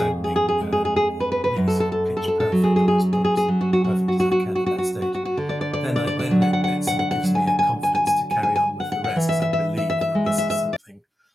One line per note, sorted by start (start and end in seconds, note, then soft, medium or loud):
0.00 1.50 F2 medium
0.00 0.10 G#4 medium
0.24 0.35 G#4 medium
0.36 0.47 G#4 medium
0.49 0.59 G#4 medium
0.61 1.51 G#3 soft
0.72 0.83 G#4 medium
0.85 0.95 G#4 medium
0.96 1.07 G#4 medium
1.20 1.30 B4 medium
1.32 1.42 B4 medium
1.44 1.54 B4 medium
1.56 5.34 F#2 medium
1.68 1.78 A4 medium
1.80 1.91 A4 medium
1.92 2.03 A4 medium
2.17 2.27 A4 medium
2.28 2.39 A4 medium
2.40 2.51 A4 medium
2.52 3.47 F#3 soft
2.64 2.75 G#4 medium
2.76 2.87 G#4 medium
2.88 2.99 G#4 medium
3.13 3.23 G#4 medium
3.25 3.36 G#4 medium
3.37 3.48 G#4 medium
3.48 5.33 F#3 soft
3.61 3.72 F#4 medium
3.73 3.83 F#4 medium
3.84 3.95 F#4 medium
4.08 4.19 F#4 medium
4.20 4.30 F#4 medium
4.32 4.43 F#4 medium
4.55 4.65 F#4 medium
4.66 4.77 F#4 medium
4.78 4.90 F#4 medium
5.02 5.13 F#4 medium
5.15 5.24 F#4 medium
5.25 5.37 F#4 medium
5.37 9.13 D3 medium
5.49 5.60 D5 medium
5.61 5.72 D5 medium
5.73 5.84 D5 medium
5.96 6.06 D5 medium
6.07 6.18 D5 medium
6.19 6.31 D5 medium
6.31 7.22 F#3 medium
6.42 6.52 F#5 medium
6.53 6.63 F#5 medium
6.64 6.76 F#5 medium
6.87 6.98 F#5 medium
6.99 7.10 F#5 medium
7.11 7.23 F#5 medium
7.23 9.12 F#3 soft
7.35 7.46 G#5 medium
7.47 7.58 G#5 medium
7.59 7.71 G#5 medium
7.83 7.94 G#5 medium
7.95 8.06 G#5 medium
8.07 8.19 G#5 medium
8.31 8.42 G#5 medium
8.43 8.54 G#5 medium
8.56 8.68 G#5 medium
8.80 8.91 F#5 medium
8.92 9.03 F#5 medium
9.04 9.16 F#5 medium
9.16 10.77 E3 medium
9.29 9.41 E5 medium
9.42 9.52 E5 medium
9.53 9.65 E5 medium
9.77 9.88 E5 medium
9.90 10.00 E5 medium
10.01 10.13 E5 medium
10.15 10.77 G#3 soft
10.26 10.37 E5 medium
10.38 10.49 E5 medium
10.50 10.61 E5 medium
10.73 10.77 D5 medium